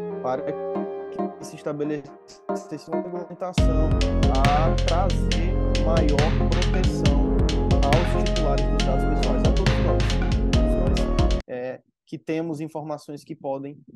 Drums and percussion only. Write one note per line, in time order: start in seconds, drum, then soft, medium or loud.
3.58 kick loud
3.58 closed hi-hat medium
3.91 kick medium
4.01 closed hi-hat medium
4.23 kick loud
4.23 closed hi-hat medium
4.35 closed hi-hat medium
4.45 snare loud
4.45 closed hi-hat medium
4.56 cross-stick medium
4.78 closed hi-hat medium
4.88 closed hi-hat medium
5.10 closed hi-hat medium
5.32 closed hi-hat medium
5.75 closed hi-hat medium
5.97 kick loud
5.97 closed hi-hat medium
6.09 closed hi-hat medium
6.19 snare loud
6.19 closed hi-hat medium
6.52 snare soft
6.52 closed hi-hat medium
6.62 closed hi-hat medium
6.74 cross-stick medium
6.84 kick medium
6.84 closed hi-hat medium
7.06 kick loud
7.06 closed hi-hat medium
7.39 kick medium
7.49 closed hi-hat medium
7.71 kick loud
7.71 closed hi-hat medium
7.83 closed hi-hat medium
7.93 snare loud
7.93 closed hi-hat medium
8.05 cross-stick medium
8.26 closed hi-hat medium
8.36 closed hi-hat medium
8.58 closed hi-hat medium
8.80 closed hi-hat medium
9.23 closed hi-hat medium
9.45 kick loud
9.45 closed hi-hat medium
9.57 closed hi-hat medium
9.66 snare loud
9.66 closed hi-hat medium
10.00 snare soft
10.00 closed hi-hat medium
10.10 closed hi-hat medium
10.22 cross-stick medium
10.32 kick medium
10.32 closed hi-hat soft
10.53 kick loud
10.53 closed hi-hat medium
10.87 kick medium
10.97 closed hi-hat medium
11.19 kick loud
11.19 closed hi-hat medium
11.31 closed hi-hat medium